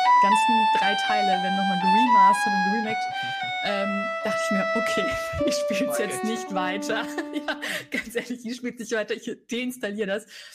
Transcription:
X:1
M:4/4
L:1/16
Q:1/4=55
K:D
V:1 name="Violin"
b a2 g f g2 a b ^g2 f =g f e2 | e4 d2 F2 D4 z4 |]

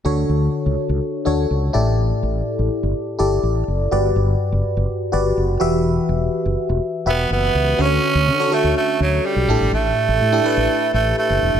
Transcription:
X:1
M:4/4
L:1/16
Q:1/4=124
K:D
V:1 name="FM electric piano"
[DFAc]6 z4 [DFAc]4 [EGAd]2- | [EGAd]4 z6 [EGAd]4- [EGAd] z | [FGBd]6 z4 [FGBd]4 [FGBe]2- | [FGBe]4 z6 [FGBe]4- [FGBe] z |
[CFABc]4 z [DFAc] [DFAc]6 z2 [DEGA]2- | [DEGA]4 z [DEGA] [DEGB]6 z4 |]
V:2 name="FM electric piano" clef=bass
D,6 z8 A,,2- | A,,4 z12 | G,,6 z8 E,2- | E,4 z12 |
D,6 z8 A,,2- | A,,4 z12 |]
V:3 name="Tenor saxophone"
z16 | z16 | z16 | z8 z2 B,2 B,4 |
C6 A,2 A,2 F,2 G,4 | A,8- A,2 A,2 A,4 |]
V:4 name="Fretless electric bass" clef=bass
D,,2 D,,2 z C,, z C,, z2 D,,2 C,,2 A,,,2- | A,,,2 A,,,2 z A,,, z G,,, z2 G,,,2 A,,,2 F,,,2 | G,,,2 G,,,2 z F,,, z F,,, z2 G,,,2 F,,,2 E,,,2- | E,,,2 E,,,2 z F,,, z E,,, z2 E,,,2 F,,,2 C,,2 |
D,,2 z D,, D,2 z D,, z2 D,,2 z B,,, A,,, G,,, | A,,,2 z A,,, A,,2 z A,,, z2 A,,,2 z F,,, E,,, F,,, |]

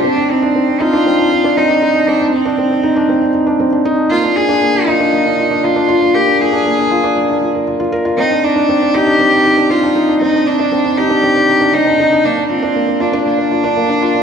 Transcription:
X:1
M:4/4
L:1/16
Q:1/4=118
K:Bbmix
V:1 name="Cello"
D2 C4 F6 E4 | D2 C8 z6 | F2 A4 E6 F4 | G2 A8 z6 |
E2 D4 G6 F4 | E2 D4 G6 E4 | D2 C4 D2 D8 |]
V:2 name="Felt piano"
C D E D C D E D C D E D C D E D | C D E D C D E D C D E D C D E D | B, D F D B, D F D B, D F D B, D F D | B, D F D B, D F D B, D F B F F B F |
C D E D C D E D C D E D C D E D | C D E D C D E D C D E D C D E D | B, D F D B, D F D B, D F D B, D F D |]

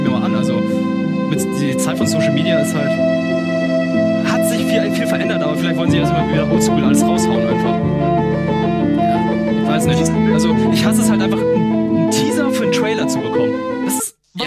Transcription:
X:1
M:6/8
L:1/16
Q:3/8=61
K:Am
V:1 name="Violin section"
c12 | e12- | e12 | D F A d A F D F A d A F |
D F A d A F D F A d A F | B, E A B A E B, E A B A E | E A B c B A E A B c B A |]
V:2 name="Felt piano"
[A,,C]2 E,2 C2 E,2 G2 C2 | A,,2 C2 E2 C2 F2 C2 | A,,2 E2 C2 E2 F2 C2 | D,,2 A,2 A,,2 A,2 F2 A,2 |
D,,2 A,,2 A,2 A,,2 F2 A,2 | E,,2 A,2 B,,2 A,2 E2 A,2 | A,,2 C2 E,2 C2 E2 C2 |]
V:3 name="Cello" clef=bass
G,12 | F,12- | F,12 | F,12- |
F,12 | A,12 | C8- C2 z2 |]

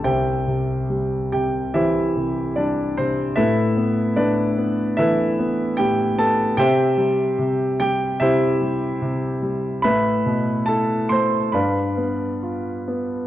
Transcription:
X:1
M:4/4
L:1/8
Q:1/4=73
K:C
V:1 name="Grand piano"
[Gceg]3 [Gg] [EGce]2 [Dd] [Cc] | [EABe]2 [DBd]2 [EABe]2 [Gg] [Aa] | [Gceg]3 [Gg] [EGce]4 | [Beb]2 [Aa] [cc'] [Bdfb]3 z |]
V:2 name="Grand piano" clef=bass
C,, C, G, C, E, C, G, C, | A,, B, A,, B, E, B, A,, B, | C, G, C, G, C, G, C, G, | A,, B,, E A, G,, B, F B, |]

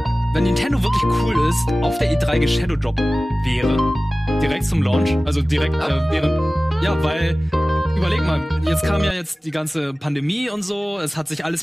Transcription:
X:1
M:4/4
L:1/8
Q:1/4=185
K:Eb
V:1 name="Clean electric guitar"
b4 z c'2 b | c' b g f d2 z2 | z2 a b4 c' | b a a2 z4 |
z2 B B e2 e c- | c B4 z c c | B c B2 B e2 e |]
V:2 name="Upright piano"
z2 [B,DF] z3 [B,DF] z | z2 [B,DF] z3 [B,DF] z | z2 [CEA] z3 [CEG] z | z2 [CEA] z3 [CEA] z |
z2 [B,EG] z3 [B,EF] z | z2 [B,EG] z3 [B,EG] z | z2 [B,EB] z3 [B,EG] z |]
V:3 name="Fingered electric bass" clef=bass
B,,,4 B,,,2 B,,,2 | B,,,4 B,,,2 B,,,2 | A,,,4 A,,,2 A,,,2 | A,,,4 A,,, G,, F,, E,, |
E,,4 E,,2 E,,2 | E,,4 E,,2 E,,2 | E,,4 E,,2 E,,2 |]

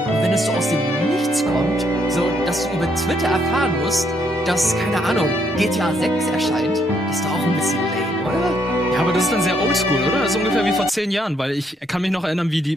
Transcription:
X:1
M:6/8
L:1/8
Q:3/8=44
K:G
V:1 name="Violin"
e d c B3 | G2 B3 d | c B A G3 | B2 d3 f |]
V:2 name="Violin"
F3 G3- | G6 | ^D3 E3 | D3 G3 |]
V:3 name="Cello"
D6 | E3 G F E | ^D3 E =D E | F3 G E D |]
V:4 name="Grand piano"
A,, C [DF] B,,, B, [DG] | E,, B,, E B,, A,, B,, | F,, B, [^DA] G,, B, [EG] | B,,, B, [DF] B,,, G, [DG] |]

